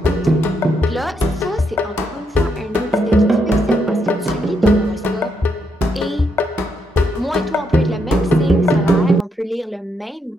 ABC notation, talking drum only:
X:1
M:12/8
L:1/16
Q:3/8=104
K:Ebmix
V:1 name="Talking drum" clef=bass
F,2 E,4 E,8 z8 z2 | z6 A,2 A,2 B,2 A,2 B,2 A,2 F,2 E,2 F,2 | A,8 z16 | z8 E,4 F,2 E,2 F,3/2 F,/2 E,2 F,2 F,2 |]